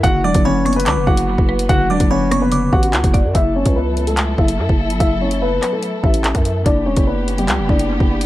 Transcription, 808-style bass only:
\new Staff \with { instrumentName = "808-style bass" } { \clef bass \time 4/4 \key fis \phrygian \tempo 4 = 145 fis,,8 e,,16 fis,,4~ fis,,16 cis,16 fis,,16 fis,,8. fis,,8. | fis,,8 e,,16 fis,,4.~ fis,,16 a,,8 cis,16 fis,,8 fis,16 | fis,,8. cis,4.~ cis,16 fis,,8 fis,16 fis,,8 g,,16 | fis,,4. r4 a,,8. fis,8. |
fis,,8 e,,16 fis,,4~ fis,,16 cis,16 fis,,16 fis,,8. fis,,8. | }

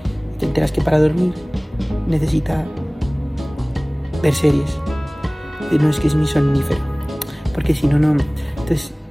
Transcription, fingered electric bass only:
\new Staff \with { instrumentName = "Fingered electric bass" } { \clef bass \time 4/4 \key cis \dorian \tempo 4 = 81 gis,,8. gis,,16 b,,8 r8. ais,,16 gis,,8 gis,,8 r8 | cis,8. b,,16 cis,8 e,8 dis,8 cis,16 r4 r16 | cis,8. e,16 cis,8 r8 b,,8 b,,16 r16 cis,8 ais,,16 r16 | }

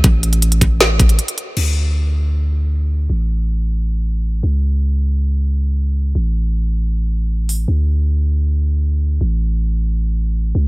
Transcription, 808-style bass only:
\new Staff \with { instrumentName = "808-style bass" } { \clef bass \time 4/4 \key a \major \tempo 4 = 157 a,,2. r4 | d,1 | a,,2.~ a,,8 cis,8~ | cis,1 |
a,,1 | d,1 | a,,2.~ a,,8 cis,8 | }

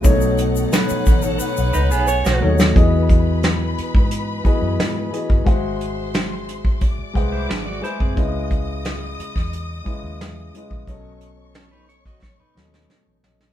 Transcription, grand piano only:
\new Staff \with { instrumentName = "Grand piano" } { \time 4/4 \key e \major \tempo 4 = 89 <b, fis a dis' cis''>4.~ <b, fis a dis' cis''>16 r4. r16 <b, fis a dis' cis''>8 | <e b fis' gis' dis''>4.~ <e b fis' gis' dis''>16 r8. <e b fis' gis' dis''>4 <e b fis' gis' dis''>8 | <gis fis' gis' bis' e'' fis''>4.~ <gis fis' gis' bis' e'' fis''>16 r8. <gis gis' b' bis' e'' fis''>4 <gis gis' b' bis' e'' gis''>8 | <cis gis e' b' dis''>4.~ <cis gis e' b' dis''>16 r8. <cis gis e' b' dis''>4 <cis gis e' b' dis''>8 |
<b, fis cis' a' dis''>4.~ <b, fis cis' a' dis''>16 r8. <b, fis cis' a' dis''>4 <b, fis cis' a' dis''>8 | }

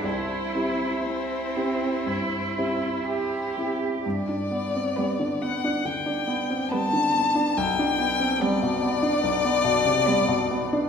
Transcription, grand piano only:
\new Staff \with { instrumentName = "Grand piano" } { \time 4/4 \key c \major \tempo 4 = 67 c,8 <c' e' g'>4 <c' e' g'>8 g,8 <c' e' g'>4 <c' e' g'>8 | \key g \major g,16 d'16 b16 c'16 b16 d16 b16 d'16 d16 d'16 b16 c'16 b16 d16 b16 d'16 | b,,16 d'16 b16 c'16 b16 b,16 b16 d'16 b,,16 b16 b,16 c16 b16 b,16 b16 d'16 | }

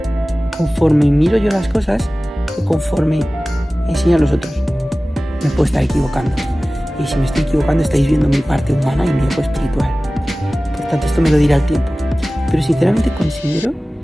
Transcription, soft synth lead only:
\new Staff \with { instrumentName = "Soft synth lead" } { \time 4/4 \key d \minor \tempo 4 = 123 e''8 e''2 r4. | r4 c''8 d''4~ d''16 f''8. e''8 | d''8 e''8 d''2~ d''8 r8 | a''8 g''4 f''4 e''8 d''8 d''8 |
c''4 d''4 e''4 e''8. r16 | a''8 g''4 f''4. d''4 | e''4 g''4 e''4 d''8. r16 | }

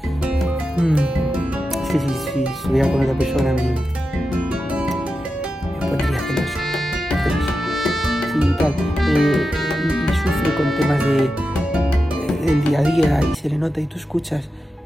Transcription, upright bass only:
\new Staff \with { instrumentName = "Upright bass" } { \clef bass \time 4/4 \key d \minor \tempo 4 = 162 d,8 d16 d,2 r16 bes,,4 | a,,8 a,16 a,,2 r16 cis,4 | d,8 d16 d,2 r16 bes,,4 | a,,8 a,16 a,,2 r16 a,,4 |
d,8 r4 d4 a,,16 r16 c,8. c,16 | bes,,8 r4 bes,4 f,16 r16 a,,8. f,16 | ees,8 r4 ees4 bes,,16 r16 d,8. bes,,16 | a,,8 r4 a,4 g,,8 a,,8 cis,8 |
d,8 r4 d4 a,,16 r16 c,8. a,,16 | }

